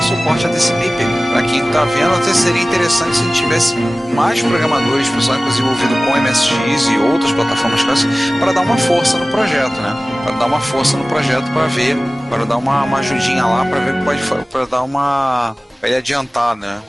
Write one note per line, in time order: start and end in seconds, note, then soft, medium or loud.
0.00 0.25 F3 medium
0.00 0.24 C4 medium
0.00 0.25 C4 medium
0.00 0.30 E4 loud
0.00 0.26 E5 loud
0.00 0.24 F5 medium
0.00 0.26 E6 loud
0.10 4.00 A#2 medium
0.15 4.05 A#3 medium
0.19 4.09 F4 medium
0.23 0.35 A#2 loud
0.23 0.35 C4 medium
0.23 4.13 C5 medium
0.28 0.36 A#1 medium
0.28 1.28 A#2 loud
0.28 4.14 C4 loud
0.28 4.41 C4 medium
0.28 1.68 D4 loud
0.28 0.36 F4 medium
0.28 4.42 F4 medium
0.28 1.67 D5 loud
0.28 4.14 F5 medium
0.28 1.67 D6 loud
0.61 0.71 A#1 medium
0.61 0.71 A#2 medium
0.61 0.69 C4 medium
0.61 0.69 F4 medium
0.96 1.05 A#1 medium
0.96 1.06 A#2 medium
0.96 1.05 C4 medium
0.96 1.04 F4 medium
1.32 1.40 A#1 medium
1.32 1.40 A#2 medium
1.32 1.41 C4 medium
1.32 1.40 F4 medium
1.66 1.74 A#1 loud
1.66 1.74 A#2 loud
1.66 2.35 C4 loud
1.66 1.75 C4 medium
1.66 1.75 F4 medium
1.66 2.35 C5 loud
1.66 2.36 C6 loud
2.00 2.08 A#1 medium
2.00 2.08 A#2 loud
2.00 2.09 C4 medium
2.00 2.08 F4 medium
2.35 2.44 A#1 loud
2.35 2.43 A#2 loud
2.35 3.09 A#3 loud
2.35 2.43 C4 medium
2.35 2.43 F4 medium
2.35 3.08 A#4 loud
2.35 3.06 A#5 loud
2.70 2.79 A#1 loud
2.70 2.78 A#2 medium
2.70 2.78 C4 medium
2.70 2.79 F4 medium
3.06 3.16 A#1 medium
3.06 3.14 A#2 medium
3.06 3.15 C4 medium
3.06 3.15 F4 medium
3.06 3.77 F4 loud
3.06 3.77 F5 loud
3.06 3.77 F6 loud
3.41 3.51 A#1 medium
3.41 3.49 A#2 loud
3.41 3.50 C4 medium
3.41 3.50 F4 medium
3.76 3.86 A#1 medium
3.76 3.84 A#2 loud
3.76 3.84 C4 medium
3.76 3.84 F4 medium
4.09 4.20 A#1 loud
4.09 4.17 A#2 loud
4.09 4.19 C4 medium
4.09 4.20 F4 medium
4.27 8.17 A#2 medium
4.31 8.21 A#3 medium
4.36 8.26 C#4 medium
4.40 4.51 A#2 loud
4.40 4.52 A#4 loud
4.40 8.30 C#5 medium
4.40 8.62 A#5 loud
4.45 4.54 A#1 loud
4.45 8.67 A#3 loud
4.45 4.53 C#4 loud
4.45 8.67 C#4 loud
4.45 8.63 C#4 loud
4.45 5.09 F#4 loud
4.45 5.09 F#5 loud
4.45 5.09 F#6 loud
4.77 4.87 A#1 loud
4.77 4.86 A#2 loud
4.77 4.85 C#4 medium
4.77 4.85 A#4 medium
5.11 5.21 A#1 medium
5.11 5.20 A#2 loud
5.11 5.19 C#4 medium
5.11 5.83 F#4 loud
5.11 5.19 A#4 medium
5.11 5.79 F#5 loud
5.11 5.79 F#6 loud
5.45 5.55 A#1 medium
5.45 5.53 A#2 loud
5.45 5.53 C#4 medium
5.45 5.53 A#4 medium
5.79 5.88 A#1 loud
5.79 5.88 A#2 loud
5.79 5.87 C#4 medium
5.79 6.48 D#4 loud
5.79 5.88 A#4 medium
5.79 6.50 D#5 loud
5.79 6.50 D#6 loud
6.13 6.24 A#1 loud
6.13 6.22 A#2 medium
6.13 6.21 C#4 medium
6.13 6.21 A#4 medium
6.47 6.57 A#2 loud
6.47 6.55 C#4 medium
6.47 7.25 C#4 medium
6.47 6.55 A#4 medium
6.47 7.24 C#5 loud
6.51 6.59 A#1 loud
6.51 7.25 C#6 loud
6.85 6.95 A#1 loud
6.85 6.95 A#2 medium
6.85 6.93 C#4 medium
6.85 6.93 A#4 medium
7.22 7.32 A#1 medium
7.22 7.33 A#2 medium
7.22 7.31 C#4 medium
7.22 7.96 F#4 loud
7.22 7.30 A#4 medium
7.22 7.95 F#5 loud
7.22 7.97 F#6 loud
7.59 7.68 A#1 medium
7.59 7.68 A#2 medium
7.59 7.67 C#4 medium
7.59 7.67 A#4 medium
7.95 8.04 A#1 medium
7.95 8.04 A#2 medium
7.95 8.03 C#4 medium
7.95 8.66 A#4 loud
7.95 8.04 A#4 medium
7.95 8.67 A#5 loud
7.95 8.67 A#6 loud
8.31 8.39 A#1 medium
8.31 8.40 A#2 medium
8.31 8.40 C#4 medium
8.31 8.40 A#4 medium
8.49 10.75 A#2 medium
8.53 10.77 A3 medium
8.57 10.70 F4 medium
8.62 8.74 A#1 medium
8.62 10.82 C4 medium
8.62 10.81 C5 medium
8.66 9.67 A#2 loud
8.66 8.75 A#2 medium
8.66 10.65 A3 medium
8.66 10.65 C4 medium
8.66 8.75 C4 medium
8.66 9.35 G4 loud
8.66 8.75 A4 medium
8.66 9.35 G5 loud
8.66 10.82 A5 medium
8.66 9.36 G6 loud
9.01 9.10 A#1 medium
9.01 9.10 A#2 medium
9.01 9.09 C4 medium
9.01 9.09 A4 medium
9.36 9.45 A#1 medium
9.36 9.44 A#2 medium
9.36 9.45 C4 medium
9.36 10.08 F4 medium
9.36 9.45 A4 medium
9.36 10.07 F5 medium
9.36 10.08 F6 loud
9.71 9.80 A#1 medium
9.71 9.80 A#2 medium
9.71 9.79 C4 medium
9.71 9.79 A4 medium
10.07 10.17 A#1 medium
10.07 10.15 A#2 medium
10.07 10.81 C4 medium
10.07 10.15 C4 medium
10.07 10.15 A4 medium
10.07 10.81 C5 medium
10.07 10.79 C6 loud
10.44 10.53 A#1 medium
10.44 10.52 A#2 medium
10.44 10.53 C4 medium
10.44 10.53 A4 medium
10.62 12.96 C#3 medium
10.67 12.98 G#3 medium
10.71 13.01 F4 medium
10.76 13.03 B4 medium
10.80 10.90 C#2 medium
10.80 10.90 C#3 medium
10.80 12.67 F3 medium
10.80 12.69 B3 medium
10.80 10.88 B3 medium
10.80 12.70 B3 medium
10.80 12.50 C#4 medium
10.80 10.88 F4 medium
10.80 12.66 C#5 medium
10.80 12.69 F5 medium
10.80 12.66 C#6 medium
11.18 11.26 C#2 medium
11.18 11.26 C#3 medium
11.18 11.26 B3 medium
11.18 11.26 F4 medium
11.54 11.63 C#2 medium
11.54 11.63 C#3 medium
11.54 11.62 B3 medium
11.54 11.62 F4 medium
11.92 12.00 C#2 medium
11.92 12.00 C#3 medium
11.92 12.00 B3 medium
11.92 12.01 F4 medium
12.29 12.38 C#2 medium
12.29 12.37 C#3 medium
12.29 12.37 B3 medium
12.29 12.37 F4 medium
12.66 12.74 C#2 medium
12.66 12.75 C#3 medium
12.66 13.00 G#3 medium
12.66 12.74 B3 medium
12.66 12.75 F4 medium
12.66 13.05 G#5 medium
12.84 14.44 F#2 medium
12.89 14.44 A3 soft
12.93 14.44 F#4 soft
12.98 14.44 C#4 medium
12.98 14.44 C#5 soft
13.02 14.44 F#1 medium
13.02 14.44 F#3 medium
13.02 14.44 A3 medium
13.02 14.44 A4 medium
13.02 14.44 C#5 medium
13.02 14.44 F#5 medium
13.73 14.41 A4 medium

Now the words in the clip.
suporte a TCP/IP. Para quem está vendo, até seria interessante se a gente tivesse mais programadores, pessoal inclusive envolvido com MSX e outras plataformas clássicas, para dar uma força no projeto, né? Para dar uma força no projeto para ver, para dar uma, uma ajudinha lá, para ver que pode para dar uma ele adiantar, né?